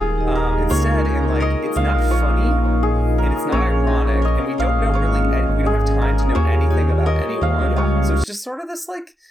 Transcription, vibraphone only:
0.16 0.64 D#4 medium
0.16 0.66 G4 medium
0.21 0.67 D#5 loud
0.65 2.40 D#4 medium
0.70 2.42 F4 medium
0.70 2.44 A#4 medium
2.42 3.46 D#4 medium
2.46 3.48 F4 medium
2.51 3.50 D#5 medium
3.47 5.22 C#4 medium
3.52 5.24 G#4 medium
3.56 5.27 C#5 medium
5.24 6.28 C#4 medium
5.29 6.30 G#4 medium
5.33 6.33 D#5 medium
6.31 8.05 F4 medium
6.35 8.07 G4 medium
6.40 8.10 C#5 loud
8.07 8.24 F4 medium
8.07 8.24 G4 medium
8.16 8.24 F5 medium

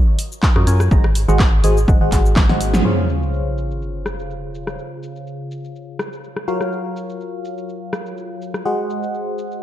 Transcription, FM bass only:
0.56 0.65 F#2 medium
0.67 0.89 F#2 medium
0.91 1.26 G#1 loud
1.28 1.62 G#1 loud
1.64 1.86 G#1 medium
1.88 1.98 G#1 loud
2.01 2.10 G#1 loud
2.12 2.47 G#1 loud
2.49 2.83 G#1 medium

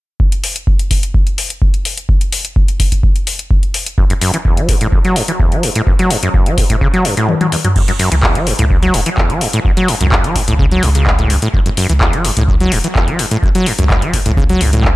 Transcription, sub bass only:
7.76 7.85 F#1 loud
8.12 8.29 C#2 medium
8.35 8.53 F#1 medium
8.59 8.90 C#2 medium
8.94 9.03 E1 medium
9.30 9.38 F#1 medium
9.65 9.74 F#1 medium
10.01 10.18 C#2 medium
10.24 10.42 F#1 medium
10.48 10.79 C#2 medium
10.83 11.38 C#2 loud
11.54 11.63 F#1 loud
11.90 12.07 C#2 medium
12.13 12.31 F#1 medium
12.37 12.68 C#2 medium
12.72 12.81 E1 medium
13.08 13.16 F#1 medium
13.43 13.52 F#1 loud
13.79 13.96 C#2 medium
14.02 14.20 F#1 medium
14.26 14.57 C#2 medium
14.61 14.96 C#2 loud

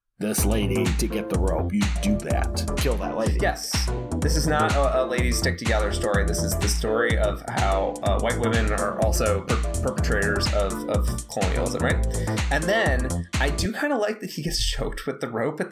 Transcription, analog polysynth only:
0.38 0.72 A3 medium
0.38 0.72 C4 medium
0.38 0.73 G4 medium
0.38 0.73 B4 loud
0.75 0.84 A3 medium
0.75 0.84 C4 medium
0.75 0.84 G4 medium
0.75 0.84 B4 medium
1.10 1.44 A3 medium
1.10 1.45 E4 medium
1.10 1.45 F4 medium
1.10 1.45 C5 medium
1.47 1.56 A3 medium
1.47 1.56 E4 medium
1.47 1.56 F4 medium
1.47 1.56 D5 medium
1.95 2.28 G#3 medium
1.95 2.28 E4 medium
1.95 2.28 F4 medium
1.95 2.28 D5 medium
2.30 2.64 G#3 medium
2.30 2.64 E4 medium
2.30 2.65 F4 medium
2.30 2.65 D5 loud
2.67 2.76 G#3 medium
2.67 2.76 E4 medium
2.67 2.76 F4 medium
2.67 2.76 D5 medium
3.02 3.36 A3 medium
3.02 3.36 D4 medium
3.02 3.37 F4 medium
3.02 3.37 B4 medium
3.39 3.48 A3 medium
3.39 3.48 D4 medium
3.39 3.48 F4 medium
3.39 3.48 D5 medium
3.87 4.19 A3 medium
3.87 4.20 D4 medium
3.87 4.20 F4 medium
3.87 4.20 B4 medium
4.22 4.56 A3 medium
4.22 4.56 C4 medium
4.22 4.56 G4 medium
4.22 4.57 B4 loud
4.59 4.68 A3 medium
4.59 4.68 C4 medium
4.59 4.68 G4 medium
4.59 4.68 B4 medium
4.94 5.28 A3 medium
4.94 5.28 E4 medium
4.94 5.29 F4 medium
4.94 5.29 C5 medium
5.31 5.40 A3 medium
5.31 5.40 E4 medium
5.31 5.40 F4 medium
5.31 5.40 D5 medium
5.79 6.12 G#3 medium
5.79 6.12 E4 medium
5.79 6.12 F4 medium
5.79 6.12 D5 medium
6.14 6.48 G#3 loud
6.14 6.48 E4 medium
6.14 6.48 F4 medium
6.14 6.49 D5 loud
6.51 6.60 G#3 medium
6.51 6.60 E4 medium
6.51 6.60 F4 medium
6.51 6.60 D5 medium
6.86 7.20 A3 medium
6.86 7.21 D4 medium
6.86 7.21 F4 medium
6.86 7.21 B4 medium
7.23 7.32 A3 medium
7.23 7.32 D4 medium
7.23 7.32 F4 medium
7.23 7.32 D5 medium
7.71 8.04 A3 medium
7.71 8.04 D4 medium
7.71 8.04 F4 medium
7.71 8.04 B4 medium
8.06 8.40 A3 medium
8.06 8.40 C4 medium
8.06 8.40 G4 medium
8.06 8.40 B4 loud
8.43 8.52 A3 medium
8.43 8.52 C4 medium
8.43 8.52 G4 medium
8.43 8.52 B4 medium
8.78 9.12 A3 medium
8.78 9.12 E4 medium
8.78 9.12 F4 medium
8.78 9.13 C5 medium
9.15 9.24 A3 medium
9.15 9.24 E4 medium
9.15 9.24 F4 medium
9.15 9.24 D5 medium
9.63 9.95 G#3 medium
9.63 9.96 E4 medium
9.63 9.96 F4 medium
9.63 9.96 D5 medium
9.98 10.32 G#3 medium
9.98 10.32 E4 medium
9.98 10.33 F4 medium
9.98 10.33 D5 loud
10.35 10.44 G#3 medium
10.35 10.44 E4 medium
10.35 10.44 F4 medium
10.35 10.44 D5 medium
10.70 11.04 A3 medium
10.70 11.04 D4 medium
10.70 11.05 F4 medium
10.70 11.05 B4 medium
11.07 11.16 A3 medium
11.07 11.16 D4 medium
11.07 11.16 F4 medium
11.07 11.16 D5 medium
11.55 11.88 A3 medium
11.55 11.88 D4 medium
11.55 11.88 F4 medium
11.55 11.88 B4 medium
11.90 12.24 A3 loud
11.90 12.24 C4 medium
11.90 12.24 G4 medium
11.90 12.25 B4 loud
12.27 12.36 A3 medium
12.27 12.36 C4 medium
12.27 12.36 G4 medium
12.27 12.36 B4 medium
12.62 12.96 A3 medium
12.62 12.96 E4 medium
12.62 12.97 F4 medium
12.62 12.97 C5 medium
12.99 13.08 A3 medium
12.99 13.08 E4 medium
12.99 13.08 F4 medium
12.99 13.08 D5 medium
13.47 13.66 G#3 medium
13.47 13.66 E4 medium
13.47 13.66 F4 medium
13.47 13.66 D5 medium

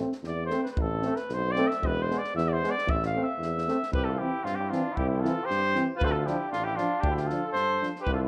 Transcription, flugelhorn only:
3.95 4.11 G4 medium
4.10 4.23 F4 medium
4.21 4.47 E4 medium
4.45 4.63 C4 medium
4.61 4.74 E4 medium
4.72 4.94 D4 medium
4.93 5.06 E4 medium
5.06 5.22 E4 medium
5.20 5.45 F4 medium
5.44 5.86 G4 medium
5.95 6.06 F4 loud
6.05 6.13 A4 medium
6.11 6.28 F4 medium
6.27 6.48 E4 medium
6.49 6.66 D4 medium
6.64 6.77 E4 medium
6.75 6.98 D4 medium
6.98 7.10 D4 loud
7.11 7.22 E4 medium
7.21 7.47 F4 medium
7.47 7.87 A4 medium
8.00 8.12 G4 medium
8.13 8.20 F4 medium
8.23 8.28 E4 medium

